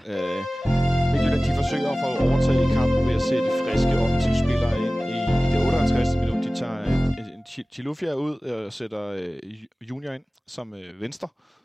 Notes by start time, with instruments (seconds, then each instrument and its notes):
0.14 violin section C5
0.65 fm bass F1, nylon-string guitar F2 C3 F3 A3 C4 F4, violin section F5
1.17 nylon-string guitar F3 A3 C4 F4, violin section E5
1.42 nylon-string guitar F3 A3 C4 F4, violin section F5
1.68 nylon-string guitar F3 A3 C4 F4, violin section G5
1.94 violin section F5
2.18 fm bass F1, nylon-string guitar F2 C3 F3 A3 C4 F4, violin section C5
2.70 nylon-string guitar F3 A3 C4 F4
2.97 nylon-string guitar F3 A3 C4 F4
3.18 violin section C5
3.22 nylon-string guitar F3 A3 C4 F4
3.48 nylon-string guitar F3 A3 C4 F4
3.69 violin section F5
3.73 fm bass F1, nylon-string guitar F2 C3 F3 A3 C4 F4
4.20 nylon-string guitar F3 A3, violin section E5
4.25 nylon-string guitar C4 F4
4.46 violin section D5
4.73 nylon-string guitar F3 A3 C4, violin section C5
4.77 nylon-string guitar F4
5.00 violin section F5
5.27 fm bass F1, nylon-string guitar F2 C3 F3 A3 C4 F4
5.79 nylon-string guitar F3 A3 C4 F4
6.31 nylon-string guitar F3 A3 C4 F4
6.85 fm bass F1, nylon-string guitar F2 C3 F3 A3 C4 F4, violin section F5